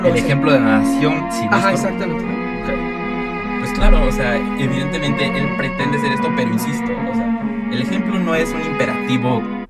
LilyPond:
<<
  \new Staff \with { instrumentName = "Cello" } { \time 6/8 \key fis \major \tempo 4. = 52 eis'2~ eis'8 ais'8 | aes'2. | cis''4. b'4 r8 | r8 cis'4 gis'4 eis'8 | }
  \new Staff \with { instrumentName = "Cello" } { \time 6/8 \key fis \major ais8 ais8 ais8 ais8 ais8 ais8 | ces'8 ces'8 ces'8 ces'8 ces'8 ces'8 | fis8 fis8 fis8 ais8 ais8 ais8 | ais8 ais8 ais8 b8 b8 b8 | }
  \new Staff \with { instrumentName = "Cello" } { \clef bass \time 6/8 \key fis \major cis'4. ais8 gis8 fis8 | f4. aes4. | fis8 ais8 fis8 gis8 fis8 b8 | ais8 gis8 fis8 gis4. | }
  \new Staff \with { instrumentName = "Cello" } { \clef bass \time 6/8 \key fis \major fis,8 fis,8 fis,8 fis,8 fis,8 fis,8 | aes,8 aes,8 aes,8 aes,8 aes,8 aes,8 | ais,8 ais,8 ais,8 b,8 b,8 b,8 | cis8 cis8 cis8 cis8 cis8 cis8 | }
>>